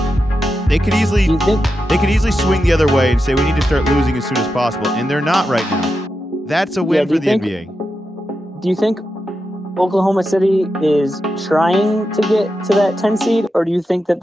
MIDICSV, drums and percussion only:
0, 0, Header, 1, 2, 480
1, 0, Start_track
1, 0, Key_signature, 3, "minor"
1, 0, Tempo, 491803
1, 171, Time_signature, 4, 2, 24, 8
1, 13150, End_track
2, 0, Start_track
2, 0, Title_t, "Drums"
2, 171, Note_on_c, 9, 36, 115
2, 269, Note_off_c, 9, 36, 0
2, 412, Note_on_c, 9, 46, 78
2, 509, Note_off_c, 9, 46, 0
2, 651, Note_on_c, 9, 36, 118
2, 749, Note_off_c, 9, 36, 0
2, 891, Note_on_c, 9, 46, 78
2, 989, Note_off_c, 9, 46, 0
2, 1131, Note_on_c, 9, 36, 112
2, 1229, Note_off_c, 9, 36, 0
2, 1371, Note_on_c, 9, 46, 78
2, 1469, Note_off_c, 9, 46, 0
2, 1611, Note_on_c, 9, 36, 114
2, 1611, Note_on_c, 9, 39, 84
2, 1709, Note_off_c, 9, 36, 0
2, 1709, Note_off_c, 9, 39, 0
2, 1851, Note_on_c, 9, 46, 80
2, 1949, Note_off_c, 9, 46, 0
2, 2091, Note_on_c, 9, 36, 114
2, 2189, Note_off_c, 9, 36, 0
2, 2331, Note_on_c, 9, 46, 76
2, 2429, Note_off_c, 9, 46, 0
2, 2571, Note_on_c, 9, 36, 114
2, 2669, Note_off_c, 9, 36, 0
2, 2811, Note_on_c, 9, 46, 73
2, 2909, Note_off_c, 9, 46, 0
2, 3051, Note_on_c, 9, 36, 108
2, 3149, Note_off_c, 9, 36, 0
2, 3291, Note_on_c, 9, 46, 74
2, 3389, Note_off_c, 9, 46, 0
2, 3531, Note_on_c, 9, 36, 111
2, 3531, Note_on_c, 9, 39, 88
2, 3628, Note_off_c, 9, 36, 0
2, 3628, Note_off_c, 9, 39, 0
2, 3771, Note_on_c, 9, 46, 80
2, 3868, Note_off_c, 9, 46, 0
2, 4250, Note_on_c, 9, 46, 84
2, 4348, Note_off_c, 9, 46, 0
2, 4730, Note_on_c, 9, 46, 78
2, 4828, Note_off_c, 9, 46, 0
2, 5211, Note_on_c, 9, 46, 81
2, 5308, Note_off_c, 9, 46, 0
2, 5451, Note_on_c, 9, 39, 91
2, 5548, Note_off_c, 9, 39, 0
2, 5691, Note_on_c, 9, 46, 77
2, 5788, Note_off_c, 9, 46, 0
2, 6171, Note_on_c, 9, 46, 72
2, 6269, Note_off_c, 9, 46, 0
2, 6652, Note_on_c, 9, 46, 71
2, 6749, Note_off_c, 9, 46, 0
2, 7132, Note_on_c, 9, 46, 76
2, 7229, Note_off_c, 9, 46, 0
2, 7612, Note_on_c, 9, 46, 73
2, 7709, Note_off_c, 9, 46, 0
2, 8091, Note_on_c, 9, 46, 77
2, 8189, Note_off_c, 9, 46, 0
2, 8571, Note_on_c, 9, 46, 75
2, 8669, Note_off_c, 9, 46, 0
2, 9051, Note_on_c, 9, 46, 78
2, 9149, Note_off_c, 9, 46, 0
2, 9531, Note_on_c, 9, 46, 81
2, 9629, Note_off_c, 9, 46, 0
2, 10012, Note_on_c, 9, 46, 81
2, 10109, Note_off_c, 9, 46, 0
2, 10492, Note_on_c, 9, 46, 77
2, 10589, Note_off_c, 9, 46, 0
2, 10971, Note_on_c, 9, 46, 79
2, 11069, Note_off_c, 9, 46, 0
2, 11452, Note_on_c, 9, 46, 83
2, 11549, Note_off_c, 9, 46, 0
2, 11932, Note_on_c, 9, 46, 81
2, 12029, Note_off_c, 9, 46, 0
2, 12412, Note_on_c, 9, 46, 78
2, 12509, Note_off_c, 9, 46, 0
2, 12892, Note_on_c, 9, 46, 82
2, 12989, Note_off_c, 9, 46, 0
2, 13150, End_track
0, 0, End_of_file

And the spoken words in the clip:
they could easily think they could easily swing the other way and say we need to start losing as soon as possible, and they're not right now. That's a win do for the think- NBA. do you think Oklahoma City is trying to get to that 10 seed, or do you think that